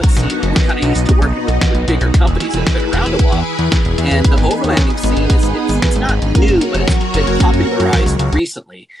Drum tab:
HH |xxxxxxxxxx-xxxxx|xxxxxxxxxx-xxxxx|xxxxxxxxxx-xxxxx|xxxxxxxxxx-xxxxx|
SD |-o--o-------o---|--o-o-------o---|-o--o-------o---|----o-------o---|
BD |o---o---o---o---|o---o---o---o---|o---o---o---o---|o---o---o---o---|